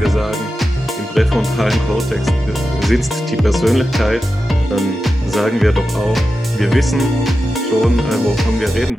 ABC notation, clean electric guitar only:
X:1
M:4/4
L:1/16
Q:"Swing 16ths" 1/4=108
K:Bb
V:1 name="Clean electric guitar"
[DEFB] z [DEFB]2 z2 [DEFB]2 z [DEFB] z2 [DEFB]2 z2 | [DEFB] z [DEFB]2 z2 [DEFB]2 z [DEFB] z2 [DEFB]2 z2 | [DAB] z [DAB]2 z2 [DAB]2 z [DAB] z2 [DAc]2 z2 | [DAB] z [DAB]2 z2 [DAB]2 z [DAB] z2 [DAB]2 z2 |]